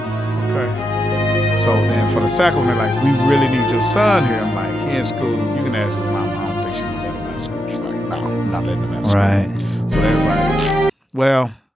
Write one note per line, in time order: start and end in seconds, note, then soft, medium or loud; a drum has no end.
0.00 0.68 A1 medium
0.00 0.71 A2 medium
0.00 0.68 A2 medium
0.00 0.73 B3 soft
0.00 0.39 D#4 medium
0.00 0.40 E4 medium
0.00 0.39 F#4 medium
0.00 0.75 F#4 medium
0.00 0.40 B4 medium
0.00 0.77 D#5 medium
0.39 0.76 D#4 medium
0.39 0.76 F#4 medium
0.59 2.91 G#2 medium
0.64 2.81 C4 medium
0.68 2.86 F4 medium
0.73 2.93 G#1 medium
0.73 2.93 G#2 medium
0.73 5.15 F3 medium
0.73 2.93 C4 medium
0.73 2.93 F4 medium
0.73 5.15 F4 medium
0.73 1.13 G#4 medium
0.73 2.18 D#5 loud
0.73 4.63 F5 medium
1.13 1.50 C5 medium
1.50 1.86 A#4 medium
1.85 2.96 G#4 medium
2.22 2.59 F5 medium
2.59 2.96 G5 loud
2.78 5.13 A2 medium
2.82 5.15 C4 medium
2.87 5.08 F4 soft
2.91 5.20 D#5 medium
2.91 4.08 A5 loud
2.96 5.15 A1 medium
2.96 5.15 A2 medium
2.96 5.15 D#4 medium
2.96 3.33 F4 medium
3.34 3.72 A4 medium
3.71 4.45 F4 medium
4.08 4.45 G5 medium
4.44 4.82 D#4 medium
4.44 5.17 F5 medium
4.80 5.95 D4 medium
5.01 6.66 G#2 medium
5.05 6.57 A#3 soft
5.10 6.70 F4 soft
5.14 6.55 F3 medium
5.14 6.73 D5 medium
5.19 6.69 G#1 medium
5.19 6.69 G#2 medium
5.19 6.55 D4 medium
5.19 6.68 D4 medium
5.19 6.68 F4 medium
5.19 5.57 A#4 medium
5.58 5.95 C5 medium
5.93 7.51 F4 medium
5.93 6.34 D5 medium
6.33 6.72 F5 medium
6.54 7.46 G2 medium
6.59 7.37 A#3 soft
6.63 7.51 D#4 soft
6.68 7.48 D#4 medium
6.68 7.53 D#5 soft
6.72 7.50 G1 medium
6.72 7.50 G2 medium
6.72 7.50 D#3 medium
6.72 9.67 A#3 medium
6.72 8.31 D#4 medium
6.72 7.12 D#5 medium
7.11 7.51 C5 medium
7.34 9.86 A#2 soft
7.39 10.16 A#3 soft
7.43 9.91 F4 soft
7.48 9.70 A#1 medium
7.48 9.70 A#2 medium
7.48 9.93 D5 soft
7.52 7.59 A#2 soft
7.52 9.58 F3 medium
7.52 9.66 D4 medium
7.52 9.49 D4 medium
7.52 9.53 A#4 medium
7.60 7.67 A#2 soft
7.68 7.75 A#2 soft
7.77 7.84 A#2 soft
7.94 8.02 A#2 soft
8.03 8.11 A#2 soft
8.12 8.19 A#2 soft
8.21 8.27 A#2 soft
8.28 8.36 A#2 soft
8.34 8.44 A#2 soft
8.34 9.57 D4 medium
8.45 8.53 A#2 soft
8.54 8.61 A#2 medium
8.63 8.68 A#2 soft
8.70 8.77 A#2 medium
8.78 8.86 A#2 medium
8.87 8.94 A#2 medium
8.95 9.03 A#2 medium
9.04 9.11 A#2 medium
9.12 9.19 A#2 medium
9.20 9.28 A#2 medium
9.29 9.36 A#2 medium
9.37 9.45 A#2 medium
9.46 9.53 A#2 medium
9.54 9.62 A#2 medium
9.63 9.70 A#2 medium
9.71 9.79 A#2 medium
9.80 9.87 A#2 medium
9.91 10.90 D#2 medium
9.91 10.90 D#3 medium
9.91 10.19 G3 medium
9.91 10.33 G3 medium
9.91 10.19 A#3 medium
9.91 10.62 C4 medium
9.91 10.31 D#4 medium
9.91 10.27 D#4 medium
9.91 10.26 D#5 medium
9.91 10.62 D#5 medium
9.91 10.90 G5 medium
9.91 concert bass drum medium
9.91 crash medium
10.17 10.90 A#3 medium
10.29 10.50 G#3 medium
10.29 10.49 F4 medium
10.29 10.48 F4 medium
10.29 10.48 F5 medium
10.41 10.90 A#4 medium
10.47 10.68 C4 medium
10.47 10.68 G#4 medium
10.47 10.67 G#4 medium
10.47 10.66 G#5 medium
10.65 10.90 A#3 medium
10.65 10.90 G4 medium
10.65 10.90 G5 medium
10.65 10.90 A#5 medium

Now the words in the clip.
okay. So then for the second one, they're like, we really need your son here. I'm like, he in school. You can ask his mama. I don't think she's going to let him out of school. She's like, no, I'm not letting him out of school. So they was like, well,